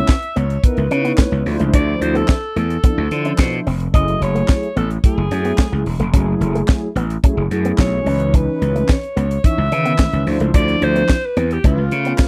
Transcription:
Already playing: analog polysynth B3 C#4 E4 C#5, alto saxophone E5
0.08 kick, snare, clap
0.23 closed hi-hat
0.36 slap bass C#2, clean electric guitar B3, alto saxophone C#5, closed hi-hat
0.50 closed hi-hat
0.64 analog polysynth B3 D#4 E4 A#4, alto saxophone B4, muted clean electric guitar stroke, kick, closed hi-hat
0.77 slap bass C#2, closed hi-hat
0.91 slap bass C#3, analog polysynth B3 D#4 E4 C#5, clean electric guitar C#4, closed hi-hat
1.05 clean electric guitar B3, closed hi-hat
1.18 clean electric guitar A3, kick, snare, clap
1.32 slap bass C#2, muted clean electric guitar stroke
1.46 slap bass D2, analog polysynth F3 D4 E4 C5, open hi-hat
1.60 slap bass C#2, clean electric guitar A3, closed hi-hat
1.73 slap bass D2, clean electric guitar D4, alto saxophone D5, kick, closed hi-hat
2.01 slap bass D2, alto saxophone C5, muted clean electric guitar stroke, closed hi-hat
2.14 clean electric guitar B3, alto saxophone A4, closed hi-hat
2.28 kick, snare, clap
2.56 slap bass E2, clean electric guitar A3, alto saxophone A4, closed hi-hat
2.70 closed hi-hat
2.84 analog polysynth F3 D4 E4 A4, clean electric guitar B3, kick, closed hi-hat
2.98 slap bass D2
3.11 slap bass D3, analog polysynth F3 D4 E4 C5, muted clean electric guitar stroke, closed hi-hat
3.25 clean electric guitar C#4, closed hi-hat
3.38 slap bass B2, kick, snare, clap
3.53 closed hi-hat
3.66 slap bass F1, clean electric guitar C4, open hi-hat
3.80 closed hi-hat
3.94 slap bass F#1, analog polysynth F#3 A3 E4 G#4, clean electric guitar C#4, alto saxophone D#5, kick, closed hi-hat
4.08 closed hi-hat
4.21 slap bass F#1, alto saxophone C#5, muted clean electric guitar stroke, closed hi-hat
4.35 clean electric guitar A3, closed hi-hat
4.48 kick, snare, clap
4.63 closed hi-hat
4.76 slap bass A1, clean electric guitar B3, alto saxophone A4, closed hi-hat
4.90 closed hi-hat
5.04 analog polysynth F#3 A3 E4 A4, alto saxophone G#4, muted clean electric guitar stroke, kick, closed hi-hat
5.17 slap bass F#1
5.31 slap bass F#2, analog polysynth F#3 A3 E4 G#4, clean electric guitar C#4, closed hi-hat
5.45 clean electric guitar B3, closed hi-hat
5.58 clean electric guitar A3, kick, snare, clap
5.72 slap bass C#2, muted clean electric guitar stroke
5.86 slap bass E1, open hi-hat
5.99 slap bass F1, clean electric guitar A3, closed hi-hat
6.13 slap bass F#1, analog polysynth F#3 A3 E4 G#4, clean electric guitar C#4, kick, closed hi-hat
6.41 slap bass F#1, muted clean electric guitar stroke, closed hi-hat
6.55 clean electric guitar A3, closed hi-hat
6.68 kick, snare, clap
6.96 slap bass A1, clean electric guitar B3, closed hi-hat
7.10 closed hi-hat
7.24 analog polysynth F#3 A3 E4 G#4, clean electric guitar C#4, kick, closed hi-hat
7.37 slap bass F#1
7.50 slap bass F#2, analog polysynth F#3 A3 E4 G#4, muted clean electric guitar stroke, closed hi-hat
7.65 clean electric guitar B3, closed hi-hat
7.78 slap bass B1, alto saxophone C#5, kick, snare, clap
8.06 slap bass C#2, analog polysynth E3 C#4 D#4 B4, clean electric guitar C#4, open hi-hat
8.20 closed hi-hat
8.34 clean electric guitar C#4, alto saxophone B4, kick, closed hi-hat
8.62 slap bass C#2, muted clean electric guitar stroke, closed hi-hat
8.75 clean electric guitar A3, closed hi-hat
8.89 alto saxophone C#5, kick, snare, clap
9.03 closed hi-hat
9.16 slap bass C#2, clean electric guitar B3, closed hi-hat
9.31 closed hi-hat
9.44 analog polysynth E3 C#4 D#4 C#5, alto saxophone E5, muted clean electric guitar stroke, kick, closed hi-hat
9.58 slap bass C#2
9.71 slap bass C#3, analog polysynth D#3 E3 C#4 B4, clean electric guitar C#4, closed hi-hat
9.85 clean electric guitar B3, closed hi-hat
9.98 clean electric guitar A3, kick, snare, clap
10.13 slap bass C#2, muted clean electric guitar stroke, closed hi-hat
10.26 slap bass D2, analog polysynth F3 D4 E4 C5, open hi-hat
10.40 slap bass C#2, clean electric guitar A3, closed hi-hat
10.54 slap bass D2, clean electric guitar D4, alto saxophone D5, kick, closed hi-hat
10.68 closed hi-hat
10.82 slap bass D2, alto saxophone C5, muted clean electric guitar stroke, closed hi-hat
10.95 clean electric guitar B3, closed hi-hat
11.09 kick, snare, clap
11.25 alto saxophone B4
11.37 slap bass E2, clean electric guitar C4, closed hi-hat
11.51 alto saxophone G4, closed hi-hat
11.64 slap bass C#2, analog polysynth A3 C#4 F4 B4, clean electric guitar C#4, alto saxophone F4, kick, closed hi-hat
11.78 slap bass C#2
11.91 slap bass C#3, analog polysynth A3 C#4 F4 B4, muted clean electric guitar stroke, closed hi-hat
12.05 clean electric guitar B3, closed hi-hat
12.18 kick, snare, clap

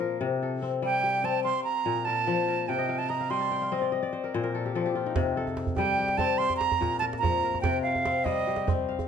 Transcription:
Already playing: kora A#2 F3 C4
0.00 kora A#4
0.21 kora C3
0.43 kora A4
0.62 kora C4
0.82 kora G3, flute G5
1.03 kora G4
1.24 kora C4, flute A5
1.44 kora F5, flute C6
1.64 flute A#5
1.86 kora A#2
2.05 kora A#4, flute A5
2.27 kora F3
2.48 kora A#4
2.69 kora C3, flute G5
2.79 kora D#5
2.89 kora F5
2.98 kora G5, flute A5
3.09 kora D#5, flute A#5
3.21 kora F5
3.30 kora G3 G5, flute C6
3.41 kora A5
3.52 kora G5
3.62 kora F5
3.72 kora C4 D#5
3.82 kora D5
3.92 kora D#5
4.03 kora D5
4.13 kora C5
4.24 kora A#4
4.34 kora A#2 C5
4.43 kora A#4
4.55 kora A4
4.66 kora G4
4.75 kora F3 A4
4.86 kora G4
4.95 kora F4
5.06 kora D#4
5.16 kora C3, djembe slap, djembe bass
5.37 kora A4
5.47 djembe tone
5.57 djembe slap
5.67 djembe bass
5.76 kora G3, flute G5, djembe tone
5.99 kora G4
6.08 djembe slap
6.17 kora C4, flute A5, djembe slap, djembe tone
6.38 kora F5, flute C6
6.50 djembe tone
6.57 flute A#5
6.61 djembe slap
6.72 djembe bass
6.81 kora A#2, djembe tone
6.99 kora A#4, flute A5, djembe slap
7.13 djembe slap
7.19 kora F3, flute A#5
7.24 djembe tone, djembe bass
7.43 kora A#4
7.55 djembe slap, djembe tone
7.61 kora C3, flute G5, djembe slap, djembe bass
7.82 flute F5
7.95 djembe tone
8.05 kora C4, djembe slap
8.24 kora G3, flute D#5, djembe tone
8.47 kora G4
8.56 djembe slap
8.67 kora C4, djembe slap, djembe tone, djembe bass
8.89 kora F5
8.99 djembe tone

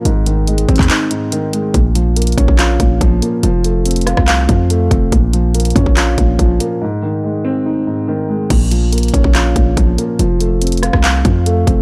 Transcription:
0.05 808-style bass G#1, grand piano G#2, closed hi-hat
0.26 grand piano D#3, closed hi-hat
0.47 grand piano G#3, closed hi-hat
0.58 closed hi-hat
0.69 808-style bass G#1, grand piano C4, kick, closed hi-hat
0.76 808-style bass D#2, kick, clap, closed hi-hat
0.83 closed hi-hat
0.90 grand piano D#4, clap, closed hi-hat
1.11 grand piano G#2, closed hi-hat
1.32 grand piano D#3, closed hi-hat
1.53 grand piano G#3, closed hi-hat
1.74 808-style bass A#1, grand piano A#2, kick, closed hi-hat
1.95 grand piano F3, closed hi-hat
2.16 grand piano A#3, closed hi-hat
2.22 closed hi-hat
2.27 closed hi-hat
2.32 closed hi-hat
2.38 808-style bass A#1, grand piano C#4, kick, closed hi-hat
2.48 808-style bass A#1, kick
2.59 grand piano F4, clap, closed hi-hat
2.80 808-style bass A#1, grand piano A#2, kick, closed hi-hat
3.01 808-style bass A#1, grand piano F3, kick, closed hi-hat
3.22 grand piano A#3, closed hi-hat
3.43 808-style bass F1, grand piano F3, closed hi-hat
3.64 grand piano A3, closed hi-hat
3.85 grand piano C4, closed hi-hat
3.91 closed hi-hat
3.96 closed hi-hat
4.01 closed hi-hat
4.07 grand piano F4, cross-stick, closed hi-hat
4.17 808-style bass C2, kick, cross-stick
4.28 grand piano F5, clap, closed hi-hat
4.49 808-style bass F2, grand piano F3, kick, closed hi-hat
4.70 grand piano A3, closed hi-hat
4.91 808-style bass F1, grand piano C4, kick, closed hi-hat
5.12 808-style bass A#1, grand piano A#2, kick, closed hi-hat
5.33 grand piano F3, closed hi-hat
5.55 grand piano A#3, closed hi-hat
5.60 closed hi-hat
5.65 closed hi-hat
5.70 closed hi-hat
5.76 808-style bass F2, grand piano C#4, kick, closed hi-hat
5.86 808-style bass A#1, kick
5.97 grand piano F4, clap, closed hi-hat
6.18 808-style bass A#1, grand piano A#2, kick, closed hi-hat
6.39 808-style bass A#1, grand piano F3, kick, closed hi-hat
6.60 grand piano A#3, closed hi-hat
6.81 grand piano G#2
7.02 grand piano D#3
7.24 grand piano G#3
7.45 grand piano C4
7.66 grand piano D#4
7.87 grand piano G#2
8.08 grand piano D#3
8.29 grand piano G#3
8.50 808-style bass A#1, grand piano A#2, kick, closed hi-hat, crash
8.71 grand piano F3, closed hi-hat
8.92 grand piano A#3, closed hi-hat
8.98 closed hi-hat
9.03 closed hi-hat
9.08 closed hi-hat
9.14 808-style bass A#1, grand piano C#4, kick, closed hi-hat
9.24 808-style bass A#1, kick
9.35 grand piano F4, clap, closed hi-hat
9.56 808-style bass A#1, grand piano A#2, kick, closed hi-hat
9.77 808-style bass A#1, grand piano F3, kick, closed hi-hat
9.98 grand piano A#3, closed hi-hat
10.19 808-style bass F1, grand piano F3, closed hi-hat
10.40 grand piano A3, closed hi-hat
10.61 grand piano C4, closed hi-hat
10.67 closed hi-hat
10.72 closed hi-hat
10.77 closed hi-hat
10.83 grand piano F4, cross-stick, closed hi-hat
10.93 808-style bass C2, kick, cross-stick
11.04 grand piano F5, clap, closed hi-hat
11.25 808-style bass F2, grand piano F3, kick, closed hi-hat
11.46 grand piano A3, closed hi-hat
11.67 808-style bass F1, grand piano C4, kick, closed hi-hat

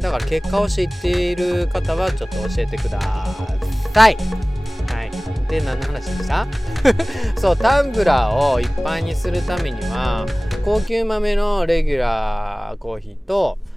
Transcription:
Already playing: sub bass F#1, string section C#4, string machine G#5
0.00 string section F#4
0.11 string section A4, cross-stick, closed hi-hat
0.21 sub bass F#1, acid bass C#3, kick, clap, closed hi-hat
0.34 acid bass F#1, closed hi-hat
0.39 string section F#5
0.44 sub bass F#1, acid bass F#3, open hi-hat
0.57 sub bass E1, cross-stick, closed hi-hat
0.67 acid bass C#3, kick, closed hi-hat
0.81 closed hi-hat, mid tom
0.91 acid bass E2, open hi-hat
1.04 sub bass A1, acid bass F#2, closed hi-hat
1.14 acid bass F#2, kick, clap, closed hi-hat
1.28 acid bass F#1, closed hi-hat
1.38 acid bass F#3, open hi-hat
1.51 acid bass F#2, closed hi-hat, mid tom
1.61 sub bass F#1, acid bass F#2, kick, closed hi-hat
1.74 sub bass F#1, acid bass F#2, cross-stick, closed hi-hat
1.85 acid bass E2, mid tom, open hi-hat
1.98 cross-stick, closed hi-hat
2.08 sub bass F#1, acid bass C#3, kick, clap, closed hi-hat
2.21 acid bass F#1, closed hi-hat
2.31 sub bass F#1, acid bass F#3, open hi-hat
2.45 sub bass E1, cross-stick, closed hi-hat
2.55 acid bass C#3, kick, closed hi-hat
2.68 closed hi-hat
2.78 sub bass A1, acid bass E2, kick, clap, mid tom, open hi-hat
2.92 acid bass F#2, closed hi-hat
3.02 acid bass F#2, kick, clap, closed hi-hat, mid tom
3.15 acid bass F#1, closed hi-hat
3.25 acid bass F#3, open hi-hat
3.39 acid bass F#2, closed hi-hat
3.49 sub bass F#1, acid bass F#2, kick, closed hi-hat
3.62 sub bass F#1, acid bass F#2, cross-stick, closed hi-hat
3.72 acid bass E2, kick, mid tom, open hi-hat
3.85 cross-stick, closed hi-hat
3.95 sub bass F#1, acid bass C#3, kick, clap, closed hi-hat
4.09 acid bass F#1, closed hi-hat
4.19 sub bass F#1, acid bass F#3, open hi-hat
4.32 sub bass E1, cross-stick, closed hi-hat
4.42 acid bass C#3, kick, closed hi-hat
4.56 closed hi-hat, mid tom
4.66 acid bass E2, open hi-hat
4.79 sub bass A1, acid bass F#2, closed hi-hat
4.89 acid bass F#2, kick, clap, closed hi-hat
5.02 acid bass F#1, closed hi-hat
5.13 acid bass F#3, open hi-hat
5.26 acid bass F#2, closed hi-hat, mid tom
5.36 sub bass F#1, acid bass F#2, kick, closed hi-hat
5.49 sub bass F#1, acid bass F#2, cross-stick, closed hi-hat
5.60 acid bass E2, mid tom, open hi-hat
5.73 cross-stick, closed hi-hat
5.83 sub bass F#1, acid bass C#3, kick, clap, closed hi-hat
5.96 acid bass F#1, closed hi-hat
6.06 sub bass F#1, acid bass F#3, open hi-hat
6.20 sub bass E1, cross-stick, closed hi-hat
6.30 acid bass C#3, kick, closed hi-hat
6.43 closed hi-hat
6.53 acid bass F#2, kick, clap, mid tom, open hi-hat
6.67 acid bass A2, closed hi-hat
6.77 acid bass F#2, kick, clap, closed hi-hat, mid tom
6.90 sub bass F#2, acid bass B2, closed hi-hat
7.00 acid bass F#2, open hi-hat
7.14 acid bass F#2, closed hi-hat
7.24 sub bass F#1, acid bass F#2, string machine G#5, kick, closed hi-hat
7.37 sub bass F#1, acid bass F#2, cross-stick, closed hi-hat
7.47 acid bass E2, kick, mid tom, open hi-hat
7.60 synth stab A3 F#4 C#5, cross-stick, closed hi-hat
7.71 sub bass F#1, acid bass C#3, kick, clap, closed hi-hat
7.84 acid bass F#1, closed hi-hat
7.94 sub bass F#1, acid bass F#3, open hi-hat
8.07 sub bass E1, cross-stick, closed hi-hat
8.17 acid bass C#3, kick, closed hi-hat
8.31 closed hi-hat, mid tom
8.41 acid bass E2, open hi-hat
8.54 sub bass A1, acid bass F#2, closed hi-hat
8.64 acid bass F#2, kick, clap, closed hi-hat
8.78 acid bass F#1, synth stab A3 F#4 C#5, closed hi-hat
8.88 acid bass F#3, open hi-hat
9.01 acid bass F#2, closed hi-hat, mid tom
9.11 sub bass F#1, acid bass F#2, kick, closed hi-hat
9.24 sub bass F#1, acid bass F#2, cross-stick, closed hi-hat
9.35 acid bass E2, mid tom, open hi-hat
9.48 synth stab A3 F#4 C#5, cross-stick
9.58 sub bass F#1, acid bass C#3, kick, clap, closed hi-hat
9.71 acid bass F#1, closed hi-hat
9.81 sub bass F#1, acid bass F#3, open hi-hat
9.95 sub bass E1, cross-stick
10.05 acid bass C#3, synth stab A3 F#4 C#5, kick, closed hi-hat
10.18 synth stab A3 F#4 C#5, closed hi-hat
10.28 sub bass A1, acid bass E2, kick, clap, mid tom, open hi-hat
10.42 acid bass F#2, closed hi-hat
10.52 acid bass F#2, synth stab A3 F#4 B4, kick, clap, closed hi-hat, mid tom
10.65 acid bass F#1, closed hi-hat
10.75 acid bass F#3, open hi-hat

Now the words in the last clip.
だから結果を知っている方はちょっと教えてください。はい。で、何の話でした？そう、タンブラーをいっぱいにするためには、高級豆のレギュラーコーヒーと